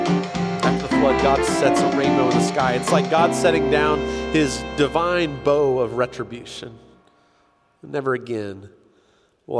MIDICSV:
0, 0, Header, 1, 6, 480
1, 0, Start_track
1, 0, Tempo, 282087
1, 1542, Time_signature, 4, 2, 24, 8
1, 15893, End_track
2, 0, Start_track
2, 0, Title_t, "Hollow-body jazz guitar"
2, 0, Program_c, 0, 26
2, 1550, Note_on_c, 0, 60, 66
2, 1575, Note_on_c, 0, 64, 88
2, 1812, Note_off_c, 0, 60, 0
2, 1840, Note_off_c, 0, 64, 0
2, 1861, Note_on_c, 0, 64, 78
2, 1880, Note_on_c, 0, 67, 101
2, 2292, Note_off_c, 0, 64, 0
2, 2303, Note_off_c, 0, 67, 0
2, 2337, Note_on_c, 0, 65, 75
2, 2348, Note_on_c, 0, 69, 95
2, 2504, Note_off_c, 0, 65, 0
2, 2521, Note_on_c, 0, 64, 78
2, 2534, Note_off_c, 0, 69, 0
2, 2534, Note_on_c, 0, 67, 102
2, 2779, Note_off_c, 0, 64, 0
2, 2802, Note_off_c, 0, 67, 0
2, 2806, Note_on_c, 0, 62, 72
2, 2809, Note_on_c, 0, 65, 92
2, 3246, Note_off_c, 0, 62, 0
2, 3265, Note_off_c, 0, 65, 0
2, 3272, Note_on_c, 0, 64, 80
2, 3280, Note_on_c, 0, 61, 67
2, 3453, Note_off_c, 0, 64, 0
2, 3455, Note_off_c, 0, 61, 0
2, 3460, Note_on_c, 0, 65, 75
2, 3478, Note_on_c, 0, 62, 64
2, 4175, Note_off_c, 0, 65, 0
2, 4184, Note_off_c, 0, 62, 0
2, 5406, Note_on_c, 0, 64, 82
2, 11720, Note_off_c, 0, 64, 0
2, 15893, End_track
3, 0, Start_track
3, 0, Title_t, "Fiddle"
3, 0, Program_c, 1, 110
3, 1599, Note_on_c, 1, 60, 78
3, 1838, Note_off_c, 1, 60, 0
3, 1891, Note_on_c, 1, 64, 81
3, 2309, Note_off_c, 1, 64, 0
3, 2366, Note_on_c, 1, 65, 87
3, 2556, Note_on_c, 1, 64, 83
3, 2582, Note_off_c, 1, 65, 0
3, 2816, Note_off_c, 1, 64, 0
3, 2843, Note_on_c, 1, 61, 73
3, 3265, Note_off_c, 1, 61, 0
3, 3305, Note_on_c, 1, 61, 68
3, 3469, Note_off_c, 1, 61, 0
3, 3509, Note_on_c, 1, 62, 70
3, 4201, Note_off_c, 1, 62, 0
3, 5397, Note_on_c, 1, 72, 84
3, 10524, Note_off_c, 1, 72, 0
3, 15893, End_track
4, 0, Start_track
4, 0, Title_t, "Steel-string acoustic guitar"
4, 0, Program_c, 2, 25
4, 107, Note_on_c, 2, 50, 76
4, 114, Note_on_c, 2, 53, 82
4, 118, Note_on_c, 2, 59, 81
4, 123, Note_on_c, 2, 62, 80
4, 136, Note_on_c, 2, 67, 82
4, 286, Note_off_c, 2, 50, 0
4, 290, Note_off_c, 2, 53, 0
4, 292, Note_off_c, 2, 59, 0
4, 295, Note_off_c, 2, 62, 0
4, 301, Note_off_c, 2, 67, 0
4, 576, Note_on_c, 2, 50, 61
4, 581, Note_on_c, 2, 53, 57
4, 591, Note_on_c, 2, 59, 61
4, 591, Note_on_c, 2, 62, 59
4, 598, Note_on_c, 2, 67, 58
4, 905, Note_off_c, 2, 50, 0
4, 907, Note_off_c, 2, 53, 0
4, 912, Note_off_c, 2, 59, 0
4, 912, Note_off_c, 2, 62, 0
4, 916, Note_off_c, 2, 67, 0
4, 1071, Note_on_c, 2, 50, 78
4, 1073, Note_on_c, 2, 53, 73
4, 1082, Note_on_c, 2, 59, 78
4, 1087, Note_on_c, 2, 67, 80
4, 1092, Note_on_c, 2, 62, 78
4, 1249, Note_off_c, 2, 50, 0
4, 1250, Note_off_c, 2, 53, 0
4, 1255, Note_off_c, 2, 59, 0
4, 1257, Note_off_c, 2, 67, 0
4, 1260, Note_off_c, 2, 62, 0
4, 1565, Note_on_c, 2, 48, 53
4, 1575, Note_on_c, 2, 58, 61
4, 1580, Note_on_c, 2, 55, 58
4, 1582, Note_on_c, 2, 64, 62
4, 1591, Note_on_c, 2, 67, 66
4, 1880, Note_off_c, 2, 48, 0
4, 1885, Note_off_c, 2, 58, 0
4, 1887, Note_off_c, 2, 55, 0
4, 1888, Note_off_c, 2, 64, 0
4, 1893, Note_off_c, 2, 67, 0
4, 2041, Note_on_c, 2, 48, 74
4, 2043, Note_on_c, 2, 55, 78
4, 2051, Note_on_c, 2, 58, 79
4, 2058, Note_on_c, 2, 64, 78
4, 2059, Note_on_c, 2, 67, 90
4, 2215, Note_off_c, 2, 48, 0
4, 2215, Note_off_c, 2, 55, 0
4, 2220, Note_off_c, 2, 58, 0
4, 2223, Note_off_c, 2, 64, 0
4, 2223, Note_off_c, 2, 67, 0
4, 2521, Note_on_c, 2, 52, 56
4, 2529, Note_on_c, 2, 55, 57
4, 2529, Note_on_c, 2, 61, 59
4, 2532, Note_on_c, 2, 64, 59
4, 2544, Note_on_c, 2, 69, 66
4, 2838, Note_off_c, 2, 52, 0
4, 2842, Note_off_c, 2, 55, 0
4, 2843, Note_off_c, 2, 61, 0
4, 2844, Note_off_c, 2, 64, 0
4, 2850, Note_off_c, 2, 69, 0
4, 3003, Note_on_c, 2, 52, 71
4, 3011, Note_on_c, 2, 55, 72
4, 3016, Note_on_c, 2, 61, 70
4, 3019, Note_on_c, 2, 64, 80
4, 3026, Note_on_c, 2, 69, 81
4, 3176, Note_off_c, 2, 52, 0
4, 3180, Note_off_c, 2, 55, 0
4, 3183, Note_off_c, 2, 61, 0
4, 3184, Note_off_c, 2, 64, 0
4, 3188, Note_off_c, 2, 69, 0
4, 3472, Note_on_c, 2, 50, 56
4, 3478, Note_on_c, 2, 53, 57
4, 3483, Note_on_c, 2, 59, 54
4, 3493, Note_on_c, 2, 62, 63
4, 3496, Note_on_c, 2, 67, 67
4, 3794, Note_off_c, 2, 50, 0
4, 3797, Note_off_c, 2, 53, 0
4, 3800, Note_off_c, 2, 59, 0
4, 3805, Note_off_c, 2, 62, 0
4, 3806, Note_off_c, 2, 67, 0
4, 3958, Note_on_c, 2, 50, 75
4, 3963, Note_on_c, 2, 53, 84
4, 3973, Note_on_c, 2, 59, 86
4, 3973, Note_on_c, 2, 62, 76
4, 3981, Note_on_c, 2, 67, 84
4, 4134, Note_off_c, 2, 50, 0
4, 4136, Note_off_c, 2, 53, 0
4, 4142, Note_off_c, 2, 59, 0
4, 4142, Note_off_c, 2, 62, 0
4, 4145, Note_off_c, 2, 67, 0
4, 4437, Note_on_c, 2, 50, 52
4, 4438, Note_on_c, 2, 53, 59
4, 4451, Note_on_c, 2, 59, 54
4, 4456, Note_on_c, 2, 62, 54
4, 4457, Note_on_c, 2, 67, 59
4, 4757, Note_off_c, 2, 50, 0
4, 4757, Note_off_c, 2, 53, 0
4, 4764, Note_off_c, 2, 59, 0
4, 4766, Note_off_c, 2, 62, 0
4, 4767, Note_off_c, 2, 67, 0
4, 4903, Note_on_c, 2, 50, 77
4, 4913, Note_on_c, 2, 53, 74
4, 4923, Note_on_c, 2, 59, 77
4, 4929, Note_on_c, 2, 62, 72
4, 4932, Note_on_c, 2, 67, 73
4, 5086, Note_off_c, 2, 50, 0
4, 5091, Note_off_c, 2, 53, 0
4, 5097, Note_off_c, 2, 59, 0
4, 5100, Note_off_c, 2, 62, 0
4, 5101, Note_off_c, 2, 67, 0
4, 5377, Note_on_c, 2, 48, 64
4, 5394, Note_on_c, 2, 55, 73
4, 5410, Note_on_c, 2, 58, 77
4, 5426, Note_on_c, 2, 64, 69
4, 5442, Note_on_c, 2, 67, 74
4, 11773, Note_off_c, 2, 48, 0
4, 11781, Note_off_c, 2, 55, 0
4, 11789, Note_off_c, 2, 58, 0
4, 11798, Note_off_c, 2, 64, 0
4, 11806, Note_off_c, 2, 67, 0
4, 15893, End_track
5, 0, Start_track
5, 0, Title_t, "Upright bass"
5, 0, Program_c, 3, 32
5, 115, Note_on_c, 3, 31, 75
5, 517, Note_off_c, 3, 31, 0
5, 587, Note_on_c, 3, 33, 79
5, 993, Note_off_c, 3, 33, 0
5, 1081, Note_on_c, 3, 35, 78
5, 1481, Note_off_c, 3, 35, 0
5, 1549, Note_on_c, 3, 36, 94
5, 2315, Note_off_c, 3, 36, 0
5, 2499, Note_on_c, 3, 33, 81
5, 3269, Note_off_c, 3, 33, 0
5, 3469, Note_on_c, 3, 31, 91
5, 4235, Note_off_c, 3, 31, 0
5, 4419, Note_on_c, 3, 38, 72
5, 5189, Note_off_c, 3, 38, 0
5, 5396, Note_on_c, 3, 36, 86
5, 11714, Note_off_c, 3, 36, 0
5, 15893, End_track
6, 0, Start_track
6, 0, Title_t, "Drums"
6, 90, Note_on_c, 9, 44, 66
6, 90, Note_on_c, 9, 51, 72
6, 261, Note_off_c, 9, 44, 0
6, 261, Note_off_c, 9, 51, 0
6, 396, Note_on_c, 9, 51, 44
6, 566, Note_off_c, 9, 51, 0
6, 584, Note_on_c, 9, 36, 33
6, 592, Note_on_c, 9, 51, 62
6, 754, Note_off_c, 9, 36, 0
6, 762, Note_off_c, 9, 51, 0
6, 1066, Note_on_c, 9, 37, 62
6, 1066, Note_on_c, 9, 44, 64
6, 1066, Note_on_c, 9, 51, 73
6, 1236, Note_off_c, 9, 37, 0
6, 1236, Note_off_c, 9, 44, 0
6, 1236, Note_off_c, 9, 51, 0
6, 1355, Note_on_c, 9, 51, 45
6, 1525, Note_off_c, 9, 51, 0
6, 1543, Note_on_c, 9, 36, 35
6, 1549, Note_on_c, 9, 51, 61
6, 1713, Note_off_c, 9, 36, 0
6, 1720, Note_off_c, 9, 51, 0
6, 2019, Note_on_c, 9, 44, 59
6, 2019, Note_on_c, 9, 51, 67
6, 2189, Note_off_c, 9, 44, 0
6, 2189, Note_off_c, 9, 51, 0
6, 2305, Note_on_c, 9, 51, 44
6, 2475, Note_off_c, 9, 51, 0
6, 2502, Note_on_c, 9, 51, 60
6, 2503, Note_on_c, 9, 36, 36
6, 2672, Note_off_c, 9, 51, 0
6, 2673, Note_off_c, 9, 36, 0
6, 2997, Note_on_c, 9, 37, 62
6, 2997, Note_on_c, 9, 44, 61
6, 2997, Note_on_c, 9, 51, 68
6, 3167, Note_off_c, 9, 37, 0
6, 3167, Note_off_c, 9, 44, 0
6, 3167, Note_off_c, 9, 51, 0
6, 3262, Note_on_c, 9, 51, 44
6, 3432, Note_off_c, 9, 51, 0
6, 3463, Note_on_c, 9, 36, 33
6, 3464, Note_on_c, 9, 51, 64
6, 3633, Note_off_c, 9, 36, 0
6, 3634, Note_off_c, 9, 51, 0
6, 3928, Note_on_c, 9, 44, 60
6, 3928, Note_on_c, 9, 51, 68
6, 4098, Note_off_c, 9, 44, 0
6, 4098, Note_off_c, 9, 51, 0
6, 4217, Note_on_c, 9, 51, 46
6, 4387, Note_off_c, 9, 51, 0
6, 4411, Note_on_c, 9, 51, 64
6, 4416, Note_on_c, 9, 36, 36
6, 4581, Note_off_c, 9, 51, 0
6, 4586, Note_off_c, 9, 36, 0
6, 4887, Note_on_c, 9, 37, 59
6, 4887, Note_on_c, 9, 44, 58
6, 4887, Note_on_c, 9, 51, 66
6, 5057, Note_off_c, 9, 37, 0
6, 5057, Note_off_c, 9, 44, 0
6, 5057, Note_off_c, 9, 51, 0
6, 5178, Note_on_c, 9, 51, 44
6, 5348, Note_off_c, 9, 51, 0
6, 15893, End_track
0, 0, End_of_file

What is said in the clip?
After the flood, God sets a rainbow in the sky. It's like God setting down his divine bow of retribution. Never again will